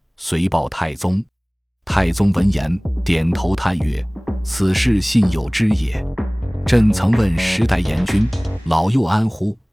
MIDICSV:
0, 0, Header, 1, 3, 480
1, 0, Start_track
1, 0, Tempo, 476190
1, 1915, Time_signature, 4, 2, 24, 8
1, 9024, End_track
2, 0, Start_track
2, 0, Title_t, "Analog synth bass"
2, 0, Program_c, 0, 38
2, 5993, Note_on_c, 0, 30, 100
2, 6183, Note_off_c, 0, 30, 0
2, 6474, Note_on_c, 0, 30, 78
2, 6569, Note_off_c, 0, 30, 0
2, 6594, Note_on_c, 0, 30, 94
2, 6783, Note_off_c, 0, 30, 0
2, 6954, Note_on_c, 0, 42, 90
2, 7143, Note_off_c, 0, 42, 0
2, 7433, Note_on_c, 0, 42, 93
2, 7623, Note_off_c, 0, 42, 0
2, 7914, Note_on_c, 0, 30, 101
2, 8103, Note_off_c, 0, 30, 0
2, 8396, Note_on_c, 0, 30, 78
2, 8490, Note_off_c, 0, 30, 0
2, 8514, Note_on_c, 0, 30, 93
2, 8635, Note_off_c, 0, 30, 0
2, 9024, End_track
3, 0, Start_track
3, 0, Title_t, "Drums"
3, 1914, Note_on_c, 9, 42, 77
3, 1915, Note_on_c, 9, 36, 110
3, 2015, Note_off_c, 9, 42, 0
3, 2016, Note_off_c, 9, 36, 0
3, 2155, Note_on_c, 9, 46, 100
3, 2255, Note_off_c, 9, 46, 0
3, 2274, Note_on_c, 9, 42, 50
3, 2375, Note_off_c, 9, 42, 0
3, 2394, Note_on_c, 9, 38, 117
3, 2394, Note_on_c, 9, 42, 78
3, 2395, Note_on_c, 9, 36, 107
3, 2495, Note_off_c, 9, 36, 0
3, 2495, Note_off_c, 9, 38, 0
3, 2495, Note_off_c, 9, 42, 0
3, 2515, Note_on_c, 9, 42, 36
3, 2615, Note_off_c, 9, 42, 0
3, 2634, Note_on_c, 9, 46, 88
3, 2735, Note_off_c, 9, 46, 0
3, 2754, Note_on_c, 9, 42, 51
3, 2855, Note_off_c, 9, 42, 0
3, 2874, Note_on_c, 9, 42, 76
3, 2875, Note_on_c, 9, 36, 110
3, 2975, Note_off_c, 9, 36, 0
3, 2975, Note_off_c, 9, 42, 0
3, 2993, Note_on_c, 9, 38, 34
3, 3094, Note_off_c, 9, 38, 0
3, 3113, Note_on_c, 9, 46, 94
3, 3214, Note_off_c, 9, 46, 0
3, 3233, Note_on_c, 9, 42, 49
3, 3334, Note_off_c, 9, 42, 0
3, 3353, Note_on_c, 9, 38, 113
3, 3353, Note_on_c, 9, 42, 75
3, 3354, Note_on_c, 9, 36, 108
3, 3454, Note_off_c, 9, 38, 0
3, 3454, Note_off_c, 9, 42, 0
3, 3455, Note_off_c, 9, 36, 0
3, 3593, Note_on_c, 9, 46, 87
3, 3694, Note_off_c, 9, 46, 0
3, 3713, Note_on_c, 9, 42, 50
3, 3814, Note_off_c, 9, 42, 0
3, 3833, Note_on_c, 9, 42, 76
3, 3834, Note_on_c, 9, 36, 112
3, 3934, Note_off_c, 9, 42, 0
3, 3935, Note_off_c, 9, 36, 0
3, 4073, Note_on_c, 9, 46, 101
3, 4174, Note_off_c, 9, 46, 0
3, 4193, Note_on_c, 9, 38, 37
3, 4193, Note_on_c, 9, 42, 50
3, 4294, Note_off_c, 9, 38, 0
3, 4294, Note_off_c, 9, 42, 0
3, 4313, Note_on_c, 9, 38, 116
3, 4313, Note_on_c, 9, 42, 74
3, 4314, Note_on_c, 9, 36, 118
3, 4414, Note_off_c, 9, 38, 0
3, 4414, Note_off_c, 9, 42, 0
3, 4415, Note_off_c, 9, 36, 0
3, 4432, Note_on_c, 9, 42, 36
3, 4533, Note_off_c, 9, 42, 0
3, 4553, Note_on_c, 9, 46, 89
3, 4654, Note_off_c, 9, 46, 0
3, 4673, Note_on_c, 9, 42, 50
3, 4774, Note_off_c, 9, 42, 0
3, 4793, Note_on_c, 9, 42, 76
3, 4795, Note_on_c, 9, 36, 111
3, 4894, Note_off_c, 9, 42, 0
3, 4895, Note_off_c, 9, 36, 0
3, 5034, Note_on_c, 9, 46, 100
3, 5135, Note_off_c, 9, 46, 0
3, 5154, Note_on_c, 9, 42, 49
3, 5255, Note_off_c, 9, 42, 0
3, 5274, Note_on_c, 9, 36, 110
3, 5274, Note_on_c, 9, 38, 115
3, 5274, Note_on_c, 9, 42, 74
3, 5375, Note_off_c, 9, 36, 0
3, 5375, Note_off_c, 9, 38, 0
3, 5375, Note_off_c, 9, 42, 0
3, 5394, Note_on_c, 9, 42, 35
3, 5495, Note_off_c, 9, 42, 0
3, 5514, Note_on_c, 9, 46, 88
3, 5615, Note_off_c, 9, 46, 0
3, 5634, Note_on_c, 9, 42, 50
3, 5735, Note_off_c, 9, 42, 0
3, 5754, Note_on_c, 9, 42, 73
3, 5755, Note_on_c, 9, 36, 118
3, 5855, Note_off_c, 9, 36, 0
3, 5855, Note_off_c, 9, 42, 0
3, 5994, Note_on_c, 9, 46, 106
3, 6095, Note_off_c, 9, 46, 0
3, 6115, Note_on_c, 9, 42, 49
3, 6215, Note_off_c, 9, 42, 0
3, 6234, Note_on_c, 9, 38, 113
3, 6234, Note_on_c, 9, 42, 71
3, 6235, Note_on_c, 9, 36, 115
3, 6335, Note_off_c, 9, 38, 0
3, 6335, Note_off_c, 9, 42, 0
3, 6336, Note_off_c, 9, 36, 0
3, 6354, Note_on_c, 9, 42, 34
3, 6455, Note_off_c, 9, 42, 0
3, 6475, Note_on_c, 9, 46, 94
3, 6575, Note_off_c, 9, 46, 0
3, 6595, Note_on_c, 9, 42, 48
3, 6696, Note_off_c, 9, 42, 0
3, 6715, Note_on_c, 9, 42, 75
3, 6716, Note_on_c, 9, 36, 119
3, 6816, Note_off_c, 9, 36, 0
3, 6816, Note_off_c, 9, 42, 0
3, 6835, Note_on_c, 9, 38, 34
3, 6936, Note_off_c, 9, 38, 0
3, 6955, Note_on_c, 9, 46, 104
3, 7056, Note_off_c, 9, 46, 0
3, 7076, Note_on_c, 9, 42, 48
3, 7177, Note_off_c, 9, 42, 0
3, 7196, Note_on_c, 9, 36, 117
3, 7196, Note_on_c, 9, 38, 116
3, 7196, Note_on_c, 9, 42, 74
3, 7296, Note_off_c, 9, 38, 0
3, 7297, Note_off_c, 9, 36, 0
3, 7297, Note_off_c, 9, 42, 0
3, 7435, Note_on_c, 9, 46, 93
3, 7536, Note_off_c, 9, 46, 0
3, 7555, Note_on_c, 9, 42, 48
3, 7656, Note_off_c, 9, 42, 0
3, 7675, Note_on_c, 9, 42, 71
3, 7676, Note_on_c, 9, 36, 118
3, 7776, Note_off_c, 9, 42, 0
3, 7777, Note_off_c, 9, 36, 0
3, 7915, Note_on_c, 9, 46, 107
3, 8016, Note_off_c, 9, 46, 0
3, 8036, Note_on_c, 9, 38, 36
3, 8036, Note_on_c, 9, 42, 49
3, 8137, Note_off_c, 9, 38, 0
3, 8137, Note_off_c, 9, 42, 0
3, 8155, Note_on_c, 9, 38, 111
3, 8155, Note_on_c, 9, 42, 72
3, 8156, Note_on_c, 9, 36, 120
3, 8256, Note_off_c, 9, 38, 0
3, 8256, Note_off_c, 9, 42, 0
3, 8257, Note_off_c, 9, 36, 0
3, 8275, Note_on_c, 9, 42, 33
3, 8376, Note_off_c, 9, 42, 0
3, 8395, Note_on_c, 9, 46, 93
3, 8396, Note_on_c, 9, 36, 61
3, 8495, Note_off_c, 9, 46, 0
3, 8497, Note_off_c, 9, 36, 0
3, 8515, Note_on_c, 9, 42, 49
3, 8616, Note_off_c, 9, 42, 0
3, 9024, End_track
0, 0, End_of_file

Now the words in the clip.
随报太宗。太宗闻言，点头叹曰：“此事信有之也。朕曾问时代阎君老幼安乎？